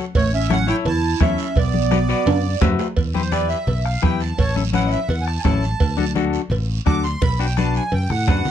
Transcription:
0.15 A1 A3 C#5, bombo low, cowbell, long guiro
0.33 C#4 E5
0.50 C#4 E4 A4 C#5 F#5, bombo rim, high conga, short guiro
0.67 E4 A4 C#5 G5, short guiro
0.85 E2 E4 A5, cowbell, low conga, long guiro
1.20 E2 C#4 E4 A4 C#5 E5, bombo low, bombo rim, high conga, low timbale, short guiro
1.38 short guiro
1.55 B1 B3 D5, bombo low, cowbell, long guiro
1.74 high conga
1.91 F#4 B4 D5, bombo rim, high conga, short guiro
2.09 F#4 B4 D5, short guiro
2.26 F#2, cowbell, low conga, high timbale, long guiro
2.61 F#2 F#4 B4 E5, bombo low, bombo rim, high conga, low conga, low timbale, short guiro
2.79 low timbale, short guiro
2.97 E2, bombo low, cowbell, long guiro
3.14 E4 G4 B4 C5, high conga
3.31 E4 G4 B4 D5, bombo rim, high conga, short guiro
3.49 E5, short guiro
3.67 B1, cowbell, low conga, long guiro
3.85 F5, bombo rim
4.02 E2 E4 G4 B4 G5, bombo low, bombo rim, high conga, short guiro
4.20 A5, short guiro
4.38 A1 C#5 A5, bombo low, cowbell, long guiro
4.56 C#4 E4 A4, high conga
4.73 C#4 E4 B4 F#5, bombo rim, high conga, short guiro
4.87 D#5
4.91 E5, short guiro
5.08 E2 F#5, cowbell, low conga, long guiro
5.21 G#5
5.26 A5, bombo rim
5.39 G#5
5.43 A1 C#4 E4 A4 A5, bombo low, bombo rim, high conga, low conga, low timbale, short guiro
5.63 short guiro
5.80 D2, bombo low, cowbell, long guiro
5.97 D4 F#4 A4, high conga
6.15 D4 F#4 A4, bombo rim, high conga, short guiro
6.33 short guiro
6.50 A1, cowbell, low conga, long guiro
6.86 D2 D4 F#4 A4 D6, bombo low, bombo rim, high conga, short guiro
7.04 C6, short guiro
7.21 B1 B5, bombo low, cowbell, high conga, long guiro
7.39 D4 F#4 B4 G5
7.57 D4 F#4 B4 A5, bombo rim, high conga, short guiro
7.75 G#5, short guiro
7.92 F#2 G5, cowbell, low conga, long guiro
8.10 A2 F#5, bombo rim, low conga
8.27 F#2 D4 F#4 B4, bombo low, bombo rim, low conga, low timbale, short guiro
8.45 E2, low conga, short guiro

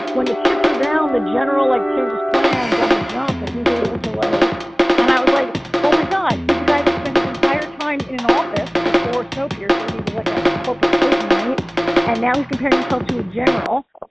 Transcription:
Already playing: D4 F#4 G4 E5
0.07 closed hi-hat
0.26 closed hi-hat
0.45 snare, closed hi-hat
0.64 snare, closed hi-hat
0.74 closed hi-hat
0.83 closed hi-hat
1.31 D4 F#4 G4 E5
2.34 snare
2.44 snare
2.53 E1, kick, closed hi-hat, crash
2.63 closed hi-hat
2.72 snare, closed hi-hat
2.82 snare
2.91 snare, closed hi-hat
3.01 kick
3.09 closed hi-hat
3.28 E2, closed hi-hat
3.47 kick, closed hi-hat
3.66 snare, closed hi-hat
3.76 closed hi-hat
3.85 kick, closed hi-hat
3.95 kick
4.04 E1, kick, closed hi-hat
4.14 kick
4.23 snare, closed hi-hat
4.33 D1, snare
4.42 snare, closed hi-hat
4.52 kick
4.60 closed hi-hat
4.79 snare, closed hi-hat
4.89 snare, closed hi-hat
4.98 snare, closed hi-hat
5.08 snare, closed hi-hat
5.17 closed hi-hat
5.27 snare
5.36 closed hi-hat
5.55 E1, kick, closed hi-hat
5.65 closed hi-hat
5.74 snare, closed hi-hat
5.84 snare
5.92 snare, closed hi-hat
6.03 kick
6.11 closed hi-hat
6.30 E2, closed hi-hat
6.49 snare, closed hi-hat
6.68 snare, closed hi-hat
6.78 closed hi-hat
6.86 snare, closed hi-hat
6.97 kick
7.05 E1, closed hi-hat
7.16 snare, closed hi-hat
7.24 kick
7.34 D1, closed hi-hat
7.43 snare, closed hi-hat
7.53 kick
7.62 closed hi-hat
7.81 closed hi-hat
8.00 F#1, kick, closed hi-hat
8.18 closed hi-hat
8.29 G1, snare
8.37 closed hi-hat
8.56 A1, kick, closed hi-hat
8.66 closed hi-hat
8.75 snare, closed hi-hat
8.85 snare
8.94 snare, closed hi-hat
9.04 kick
9.13 closed hi-hat
9.32 E1, closed hi-hat
9.51 kick, closed hi-hat
9.70 snare, closed hi-hat
9.80 closed hi-hat
9.88 kick, closed hi-hat
9.99 kick
10.07 A1, kick, closed hi-hat
10.18 kick
10.26 snare, closed hi-hat
10.37 G1, snare
10.45 snare, closed hi-hat
10.55 kick
10.64 closed hi-hat
10.83 snare, closed hi-hat
10.93 snare, closed hi-hat
11.02 snare, closed hi-hat
11.12 snare, closed hi-hat
11.20 closed hi-hat
11.31 snare
11.39 closed hi-hat
11.58 A1, kick, closed hi-hat
11.69 closed hi-hat
11.77 snare, closed hi-hat
11.88 snare
11.96 snare, closed hi-hat
12.06 kick
12.15 closed hi-hat
12.34 E1, closed hi-hat
12.53 kick, closed hi-hat
12.72 snare, closed hi-hat
12.82 closed hi-hat
12.90 kick, closed hi-hat
13.01 kick
13.09 A1, kick, closed hi-hat
13.19 kick
13.38 G1
13.47 snare, closed hi-hat
13.57 kick

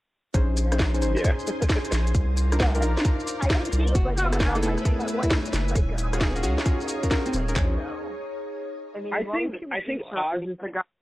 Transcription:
0.34 A#1 C#4 D#4 G#4 C5 G#5 C6, kick, closed hi-hat, shaker
0.57 G#4, open hi-hat, shaker
0.72 C#4 D#4 G#4 C5, cross-stick, closed hi-hat, shaker
0.79 kick, snare, shaker
0.86 C#4
0.94 C#4 D#4 G#4 C5, closed hi-hat, shaker
1.02 G#1 C#4 D#4 G#4 C5, open hi-hat, shaker
1.17 cross-stick, shaker
1.24 C#4 D#4 G#4 C5, kick, closed hi-hat, shaker
1.39 shaker
1.47 open hi-hat, shaker
1.62 kick, closed hi-hat, shaker
1.69 kick, snare, shaker
1.85 closed hi-hat, shaker
1.92 A#1, snare, open hi-hat, shaker
2.07 closed hi-hat, shaker
2.14 C2 F4 D5 F5 A#5, kick, closed hi-hat, shaker
2.27 A#4
2.37 open hi-hat, shaker
2.52 D4 D#4 F4 A#4, cross-stick, closed hi-hat, shaker
2.60 kick, snare, shaker
2.67 D6
2.75 D4 D#4 F4 A#4, open hi-hat, shaker
2.82 A#1 D4 D#4 F4 A#4, open hi-hat, shaker
2.97 cross-stick, snare, shaker
3.05 D4 D#4 F4 A#4, kick, closed hi-hat, shaker
3.20 shaker
3.27 open hi-hat, shaker
3.42 kick, closed hi-hat, shaker
3.50 kick, snare, shaker
3.65 closed hi-hat, shaker
3.73 C2, open hi-hat, shaker
3.87 closed hi-hat, shaker
3.95 F#1 E4 F#4 B4 E5 G#5, kick, closed hi-hat, shaker
4.12 A3
4.18 F#4, open hi-hat, shaker
4.33 B3 E4 G#4 A4, cross-stick, closed hi-hat, shaker
4.37 C#5, kick, snare, shaker
4.55 B3 D#4 E4 G#4 A4, closed hi-hat, shaker
4.63 E1 B3 E4 G#4 A4, open hi-hat, shaker
4.78 cross-stick, shaker
4.85 B3 E4 G#4 A4, kick, closed hi-hat, shaker
5.00 shaker
5.08 open hi-hat, shaker
5.23 E4, kick, closed hi-hat, shaker
5.30 kick, snare, shaker
5.46 closed hi-hat, shaker
5.53 F#1, snare, open hi-hat, shaker
5.68 closed hi-hat, shaker
5.75 D#1 D#4 C#5 D#5 F5, kick, closed hi-hat, shaker
5.98 open hi-hat, shaker
6.02 G#4
6.13 C#4 F4 F#4 G#4, cross-stick, closed hi-hat, shaker
6.21 G#4, kick, snare, shaker
6.36 C#4 F4 F#4 G#4, open hi-hat, shaker
6.43 C#2 C#4 F4 F#4 G#4, open hi-hat, shaker
6.58 cross-stick, snare, shaker
6.66 C#4 F4 F#4 G#4, kick, closed hi-hat, shaker
6.81 shaker
6.88 open hi-hat, shaker
7.03 C#4 F4 F#4 A#4, kick, closed hi-hat, shaker
7.11 C#4 F4 F#4 A#4, kick, snare, shaker
7.26 C4, closed hi-hat, shaker
7.33 D#1, open hi-hat, shaker
7.48 C#4 D#4 G#4 A#4, closed hi-hat, shaker
7.56 A#1 C#4 D#4 G#4 C5, kick, clap, floor tom
7.65 G#4
7.72 C#5

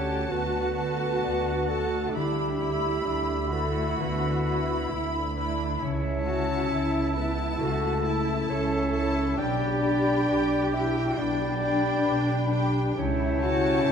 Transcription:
Already playing: D2 D3 A3 C#4 D4 F#4 G4 A4 C#5 D5 F#5 A5
0.28 D2 A3 B3 F#4 B4
0.76 F#4 A4 A5
1.23 D2 D5
1.67 A3 F#4 A4 A5
2.13 D2 D3 D4 E4 G4 E5 B5
2.18 G3
2.59 E4 B5
3.05 D2 D4 E5
3.51 A3 E4 F#4 A4 B4 B5
3.99 D2 D3 B3 B4 E5 B5
4.47 E4 B5
4.92 D2 E4 E5
5.36 D4 E4 B4 B5
5.81 C#2 C#3 C#4 E4 C#5 E5 A5
6.25 E4 F#4 A5
6.71 C#2 E4 E5
7.14 B3 E4 A4 B4 A5
7.59 C#2 C#3 A3 F#4 A4 E5 A5
8.03 E4 A5
8.48 C#2 C#4 A4 C#5 E5 A5
8.93 E4 A4 A5
9.38 B1 B2 D4 G4 D5 G5 B5
9.83 D4 G4 G5
10.28 B1 G4 B4
10.72 D4 E4 G4 E5 G5
11.17 B1 B2 D4 D5 G5 B5
11.60 D4 G4 G5
12.05 B1 B4
12.51 D4 G4 G5
12.96 C#2 C#3 C#4 E4 C#5 G5
13.01 A5
13.42 E4 F#4 G4 A5
13.86 C#2 E4 A4

